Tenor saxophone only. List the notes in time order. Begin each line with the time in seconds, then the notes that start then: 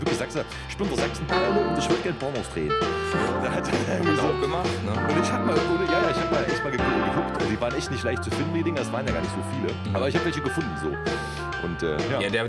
1.32 F#4
1.49 F4
2.69 A4
2.86 G4
4.05 G4
4.22 F#4
5.13 D#4
5.43 F4
5.88 F4
6.05 E4